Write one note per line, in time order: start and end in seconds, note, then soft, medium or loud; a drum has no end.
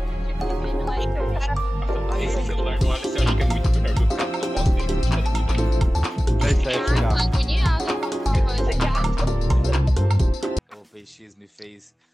0.00 0.95 D#1 medium
0.00 0.96 F#3 medium
0.00 0.38 C#4 medium
0.00 0.96 C#4 medium
0.00 0.38 D#4 medium
0.00 0.38 F4 medium
0.00 0.38 F#4 medium
0.00 0.38 G#4 loud
0.00 0.94 C#5 medium
0.00 2.77 F5 medium
0.00 0.95 G#5 medium
0.00 0.96 G#5 medium
0.41 0.49 C#4 medium
0.41 0.49 D#4 medium
0.41 0.49 F4 medium
0.41 0.49 F#4 medium
0.41 0.49 G#4 medium
0.41 0.47 F#5 medium
0.50 0.71 C#4 medium
0.50 0.71 D#4 medium
0.50 0.71 F4 medium
0.50 0.71 F#4 medium
0.50 0.71 G#4 medium
0.50 0.59 F#5 medium
0.64 cross-stick soft
0.73 0.87 C#4 medium
0.73 0.87 D#4 medium
0.73 0.87 F4 medium
0.73 0.87 F#4 medium
0.73 0.87 G#4 medium
0.87 1.02 G#5 medium
0.87 cross-stick soft
0.96 2.79 G1 medium
0.96 2.79 A#3 medium
0.96 6.50 C4 medium
0.96 1.10 F4 medium
0.96 1.10 G4 medium
0.96 1.10 A4 medium
0.96 1.10 A#4 medium
0.96 2.79 C5 medium
0.96 1.10 C5 medium
0.96 2.79 A5 medium
1.03 2.81 A#4 medium
1.20 1.28 F4 medium
1.20 1.28 G4 medium
1.20 1.28 A4 medium
1.20 1.28 A#4 medium
1.20 1.28 C5 loud
1.30 3.48 A5 medium
1.56 1.65 D6 medium
1.89 2.23 F4 medium
1.89 2.23 G4 medium
1.89 2.23 A4 medium
1.89 2.23 A#4 medium
1.89 2.23 D5 medium
2.12 2.77 C6 medium
2.26 2.34 F4 medium
2.26 2.34 G4 medium
2.26 2.34 A4 medium
2.26 2.34 A#4 medium
2.26 2.34 C5 medium
2.49 cross-stick medium
2.58 2.66 F4 medium
2.58 2.66 G4 medium
2.58 2.66 A4 medium
2.58 2.66 A#4 medium
2.58 2.66 C5 medium
2.72 cross-stick soft
2.81 2.93 D1 loud
2.81 2.89 C4 medium
2.81 2.89 D4 medium
2.81 2.89 E4 medium
2.81 2.89 F4 medium
2.81 2.89 G4 medium
2.81 6.47 C5 medium
2.81 6.47 E5 medium
2.81 6.47 G5 medium
2.81 kick loud
2.81 closed hi-hat medium
2.81 crash loud
2.81 tambourine medium
2.95 tambourine soft
3.04 6.50 F3 medium
3.04 4.07 C4 medium
3.04 4.07 D4 medium
3.04 4.07 E4 medium
3.04 4.07 F4 medium
3.04 4.07 G4 loud
3.04 open hi-hat loud
3.12 6.51 G5 medium
3.18 3.62 A1 medium
3.18 6.51 E6 medium
3.18 closed hi-hat medium
3.18 tambourine medium
3.27 clap loud
3.27 closed hi-hat medium
3.27 tambourine medium
3.41 3.47 F5 medium
3.41 kick medium
3.41 closed hi-hat soft
3.41 tambourine soft
3.50 3.59 F5 medium
3.50 cross-stick soft
3.50 open hi-hat loud
3.50 high woodblock medium
3.64 3.95 A1 medium
3.64 kick loud
3.64 clap medium
3.64 tambourine medium
3.74 closed hi-hat medium
3.74 tambourine medium
3.87 tambourine soft
3.96 4.09 A1 loud
3.96 kick loud
3.96 open hi-hat loud
3.96 high woodblock medium
4.10 4.18 C4 medium
4.10 4.18 D4 medium
4.10 4.18 E4 medium
4.10 4.18 F4 medium
4.10 4.18 G4 medium
4.10 4.16 F5 medium
4.10 tambourine medium
4.19 4.40 C4 medium
4.19 4.40 D4 medium
4.19 4.40 E4 medium
4.19 4.40 F4 medium
4.19 4.40 G4 loud
4.19 4.28 F5 medium
4.19 clap loud
4.19 closed hi-hat medium
4.19 tambourine soft
4.34 closed hi-hat soft
4.34 tambourine soft
4.34 high woodblock medium
4.43 4.56 C4 medium
4.43 4.56 D4 medium
4.43 4.56 E4 medium
4.43 4.56 F4 medium
4.43 4.56 G4 medium
4.43 cross-stick medium
4.43 open hi-hat loud
4.57 5.00 D1 medium
4.57 4.77 G5 medium
4.57 tambourine medium
4.66 4.79 C4 medium
4.66 4.79 D4 medium
4.66 4.79 E4 medium
4.66 4.79 F4 medium
4.66 4.79 G4 loud
4.66 kick loud
4.66 closed hi-hat medium
4.66 tambourine soft
4.80 4.88 C6 medium
4.80 tambourine soft
4.89 4.97 C4 medium
4.89 4.97 D4 medium
4.89 4.97 E4 medium
4.89 4.97 F4 medium
4.89 4.97 G4 loud
4.89 open hi-hat loud
5.03 5.46 A1 medium
5.03 closed hi-hat medium
5.03 tambourine medium
5.12 clap loud
5.12 closed hi-hat medium
5.12 tambourine medium
5.26 5.34 A5 medium
5.26 closed hi-hat soft
5.26 tambourine soft
5.35 open hi-hat loud
5.35 high woodblock medium
5.49 5.83 A1 medium
5.49 clap medium
5.49 tambourine medium
5.58 6.25 C4 medium
5.58 6.25 D4 medium
5.58 6.25 E4 medium
5.58 6.25 F4 medium
5.58 6.25 A4 loud
5.58 closed hi-hat medium
5.58 tambourine soft
5.72 tambourine soft
5.81 5.93 D1 loud
5.81 kick loud
5.81 open hi-hat loud
5.81 high woodblock medium
5.95 6.03 D2 medium
5.95 6.41 A5 medium
5.95 tambourine medium
6.04 clap loud
6.04 closed hi-hat medium
6.04 tambourine medium
6.18 kick medium
6.18 closed hi-hat soft
6.18 tambourine soft
6.27 6.48 A1 loud
6.27 6.48 C4 medium
6.27 6.48 D4 medium
6.27 6.48 E4 medium
6.27 6.48 F4 medium
6.27 6.48 G4 medium
6.27 cross-stick medium
6.27 open hi-hat loud
6.41 tambourine medium
6.41 high woodblock medium
6.50 6.63 D#1 loud
6.50 6.58 C#4 medium
6.50 8.35 C#4 medium
6.50 6.59 D#4 medium
6.50 6.58 F4 medium
6.50 6.58 F#4 medium
6.50 6.58 G#4 medium
6.50 8.33 C#5 medium
6.50 8.33 G#5 medium
6.50 kick loud
6.50 closed hi-hat medium
6.50 tambourine medium
6.64 tambourine soft
6.73 8.35 F#3 medium
6.73 7.76 C#4 medium
6.73 7.76 D#4 medium
6.73 7.76 F4 medium
6.73 7.76 F#4 medium
6.73 7.76 G#4 loud
6.73 open hi-hat loud
6.87 7.31 A#1 medium
6.87 closed hi-hat medium
6.87 tambourine medium
6.97 clap loud
6.97 closed hi-hat medium
6.97 tambourine medium
7.10 7.16 F#5 medium
7.10 kick medium
7.10 closed hi-hat soft
7.10 tambourine soft
7.19 7.28 F#5 medium
7.19 cross-stick soft
7.19 open hi-hat loud
7.19 high woodblock medium
7.33 7.64 A#1 medium
7.33 8.35 G#5 medium
7.33 kick loud
7.33 clap medium
7.33 tambourine medium
7.43 closed hi-hat medium
7.43 tambourine medium
7.57 tambourine soft
7.66 7.78 A#1 loud
7.66 kick loud
7.66 open hi-hat loud
7.66 high woodblock medium
7.80 7.87 C#4 medium
7.80 7.87 D#4 medium
7.80 7.87 F4 medium
7.80 7.87 F#4 medium
7.80 7.87 G#4 medium
7.80 7.86 F#5 medium
7.80 tambourine medium
7.89 8.10 C#4 medium
7.89 8.10 D#4 medium
7.89 8.10 F4 medium
7.89 8.10 F#4 medium
7.89 8.10 G#4 loud
7.89 7.98 F#5 medium
7.89 clap loud
7.89 closed hi-hat medium
7.89 tambourine medium
8.03 closed hi-hat soft
8.03 tambourine soft
8.03 high woodblock medium
8.12 8.25 C#4 medium
8.12 8.25 D#4 medium
8.12 8.25 F4 medium
8.12 8.25 F#4 medium
8.12 8.25 G#4 medium
8.12 cross-stick medium
8.12 open hi-hat loud
8.26 8.69 G1 medium
8.26 8.41 G#5 medium
8.26 tambourine medium
8.35 10.18 A#3 medium
8.35 10.59 C4 medium
8.35 8.48 F4 medium
8.35 8.48 G4 medium
8.35 8.48 A4 medium
8.35 8.48 A#4 medium
8.35 10.59 C5 medium
8.35 8.48 C5 loud
8.35 10.18 A5 medium
8.35 kick loud
8.35 closed hi-hat medium
8.35 tambourine medium
8.47 10.20 A#4 medium
8.47 tambourine soft
8.58 8.66 F4 medium
8.58 8.66 G4 medium
8.58 8.66 A4 medium
8.58 8.66 A#4 medium
8.58 8.66 C5 loud
8.58 open hi-hat loud
8.72 9.15 D1 medium
8.72 closed hi-hat medium
8.72 tambourine medium
8.81 clap loud
8.81 closed hi-hat medium
8.81 tambourine medium
8.95 9.04 D6 medium
8.95 closed hi-hat soft
8.95 tambourine soft
9.03 10.59 A5 medium
9.03 open hi-hat loud
9.03 high woodblock medium
9.18 9.52 D1 medium
9.18 clap medium
9.18 tambourine medium
9.27 9.62 F4 medium
9.27 9.62 G4 medium
9.27 9.62 A4 medium
9.27 9.61 A#4 medium
9.27 9.62 D5 loud
9.27 closed hi-hat medium
9.27 tambourine medium
9.41 tambourine soft
9.50 9.98 C2 medium
9.50 10.16 C6 medium
9.50 kick loud
9.50 open hi-hat loud
9.50 high woodblock medium
9.64 9.73 F4 medium
9.64 9.73 G4 medium
9.64 9.73 A4 medium
9.64 9.73 A#4 medium
9.64 9.73 C5 loud
9.64 tambourine medium
9.73 clap loud
9.73 closed hi-hat medium
9.73 tambourine medium
9.87 kick medium
9.87 closed hi-hat soft
9.87 tambourine soft
9.96 10.17 G2 medium
9.96 10.05 F4 medium
9.96 10.05 G4 medium
9.96 10.05 A4 medium
9.96 10.05 A#4 medium
9.96 10.05 C5 medium
9.96 cross-stick medium
9.96 open hi-hat loud
10.11 tambourine medium
10.11 high woodblock medium
10.19 10.32 D1 loud
10.19 10.28 C4 medium
10.19 10.28 D4 medium
10.19 10.28 E4 medium
10.19 10.28 F4 medium
10.19 10.28 G4 medium
10.19 10.59 E5 medium
10.19 10.59 G5 medium
10.19 kick loud
10.19 closed hi-hat medium
10.19 tambourine medium
10.34 tambourine soft
10.43 10.59 F3 medium
10.43 10.59 C4 medium
10.43 10.59 D4 medium
10.43 10.59 E4 medium
10.43 10.59 F4 medium
10.43 10.59 G4 loud
10.43 10.59 E6 medium
10.43 open hi-hat loud